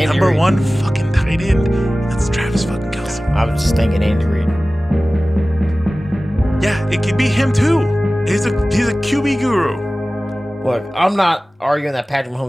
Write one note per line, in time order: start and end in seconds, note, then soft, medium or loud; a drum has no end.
0.00 1.12 G#1 medium
0.00 0.44 G#2 medium
0.00 0.26 C#3 medium
0.00 0.44 C#3 medium
0.00 0.78 F3 medium
0.00 0.25 G#3 medium
0.00 0.25 C4 medium
0.00 0.44 C4 medium
0.00 1.47 C4 medium
0.00 0.26 F4 medium
0.00 0.27 C5 medium
0.00 1.47 F5 medium
0.14 snare soft
0.14 closed hi-hat medium
0.48 1.28 C#3 soft
0.48 1.27 G#3 medium
0.48 1.28 C4 medium
0.48 1.46 C4 medium
0.48 1.50 D#4 medium
0.48 1.28 F4 medium
0.48 1.29 G4 medium
0.48 snare medium
0.48 closed hi-hat medium
0.83 closed hi-hat soft
1.16 1.47 A1 medium
1.16 kick medium
1.16 closed hi-hat soft
1.49 3.23 A#1 medium
1.49 2.50 A#2 medium
1.49 2.30 G#3 medium
1.49 2.31 A#3 medium
1.49 1.56 C#4 soft
1.49 2.50 D4 medium
1.49 2.31 F4 medium
1.49 1.84 G4 medium
1.49 3.63 A#4 medium
1.49 2.32 A#4 medium
1.49 3.64 F5 medium
1.49 3.64 D6 medium
1.49 kick loud
1.49 closed hi-hat medium
1.56 2.34 D4 medium
1.84 2.20 F4 medium
1.84 closed hi-hat soft
2.19 2.52 G#4 medium
2.19 kick medium
2.19 closed hi-hat medium
2.51 3.39 G#3 medium
2.51 5.33 G#3 medium
2.51 3.39 A#3 medium
2.51 3.40 D4 medium
2.51 3.40 F4 medium
2.51 3.40 C5 medium
2.51 snare medium
2.51 closed hi-hat medium
2.56 5.34 D4 medium
2.56 5.38 F4 medium
2.91 closed hi-hat soft
3.27 3.62 D2 medium
3.27 kick medium
3.27 closed hi-hat soft
3.64 4.86 D#2 medium
3.64 4.86 D#3 medium
3.64 3.72 G3 medium
3.64 4.61 A#3 medium
3.64 4.63 A#4 medium
3.64 6.36 C#5 medium
3.64 4.62 C#5 medium
3.64 6.36 A#5 medium
3.64 6.36 D#6 medium
3.64 kick loud
3.64 snare soft
3.70 4.64 G#3 medium
4.06 snare medium
4.47 snare medium
4.89 5.82 D#2 medium
4.89 6.35 D#3 medium
4.89 6.03 A#3 medium
4.89 6.03 G4 medium
4.89 6.05 A#4 medium
4.89 6.04 C#5 medium
4.89 6.38 G5 medium
4.89 snare medium
5.13 snare medium
5.36 snare medium
5.61 snare medium
5.86 6.35 G1 medium
5.86 snare medium
6.12 snare medium
6.30 10.81 G#3 medium
6.34 10.88 G#1 medium
6.34 10.85 C4 medium
6.34 10.88 D#4 medium
6.38 10.89 G#1 medium
6.38 10.90 G#3 medium
6.38 10.90 C4 medium
6.38 10.91 D#4 medium
6.38 10.92 G#4 medium
6.38 10.91 C5 medium
6.38 10.91 G5 medium
6.38 10.92 G5 medium
6.38 kick medium
6.38 crash medium
6.45 10.95 C5 medium
8.04 snare soft
8.32 snare medium
8.58 kick medium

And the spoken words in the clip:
Andy number Reid. one fucking tight end, and that's Travis fucking Kelce. I was just thinking Andy Reid. Yeah, it could be him too. He's a he's a QB guru. Look, I'm not arguing that Patrick Mahomes